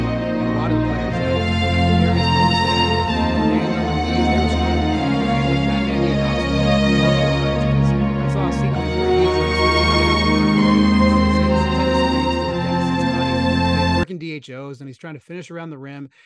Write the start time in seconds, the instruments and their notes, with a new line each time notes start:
Already playing: double bass section A#1, cello section A#2, viola section C4, violin section F#4 D#5
0.19 violin section D#4 C5, viola section D#4
0.42 viola section C4, violin section F#4 D#5
0.66 violin section D#4 C5, viola section D#4
0.88 viola section C4, violin section F#4 D#5
1.12 double bass section F1, cello section F2, viola section F3 C4, violin section A4 C5 F5
1.35 viola section A3, violin section F4 A4
1.63 viola section F3 C4, violin section A4 C5
1.89 viola section A3, violin section F4 A4
2.15 viola section F3 C4, violin section A4 C5 A#5
2.41 viola section A3, violin section F4 A4
2.64 viola section F3 C4, violin section A4 C5
2.88 viola section A3, violin section F4 A4
3.09 double bass section D#2, cello section D#2, viola section F3 C4, violin section D#4 C5 A5
3.34 viola section A3 D#4, violin section F4 A4
3.56 viola section F3 C4, violin section D#4 C5 F#5
3.81 viola section A3 D#4, violin section F4 A4
4.05 viola section F3 C4, violin section D#4 C5
4.30 viola section A3 D#4, violin section F4 A4
4.52 viola section F3 C4, violin section D#4 C5
4.74 viola section A3 D#4, violin section F4 A4
4.95 cello section C#2, double bass section C#2, viola section F3 C#4, violin section C#4 A#4 F5
5.21 viola section A#3, violin section F4 C#5
5.44 viola section F3 C#4, violin section C#4 A#4
5.68 viola section A#3, violin section F4 C#5
5.89 viola section F3 C#4, violin section C#4 A#4 D#5
6.13 viola section A#3, violin section F4 C#5
6.36 viola section F3 C#4, violin section C#4 A#4
6.58 viola section A#3, violin section F4 C#5
6.81 viola section F3 C#4, violin section C#4 A#4
7.05 viola section A#3, violin section F4 C#5
7.29 viola section F3 C#4, violin section C#4 A#4
7.54 viola section A#3, violin section F4 C#5
7.76 viola section F3 C#4, violin section C#4 A#4
7.98 viola section A#3, violin section F4 C#5
8.22 viola section F3 C#4, violin section C#4 A#4
8.48 viola section A#3, violin section F4 C#5
8.73 cello section D#2, double bass section D#2, viola section F#3 F#4, violin section D#4 A#4 F#5
9.22 violin section C#6
9.71 viola section G#3 F4
10.18 viola section D#4
10.61 viola section D#4, violin section C5 C6
10.65 violin section C4
11.10 viola section C4
11.54 viola section F#3, violin section A#5
12.04 viola section F3
12.49 double bass section F1, cello section F2, viola section C4, violin section A5
12.54 violin section C4 C5
13.00 viola section A#3
13.48 viola section F3 A3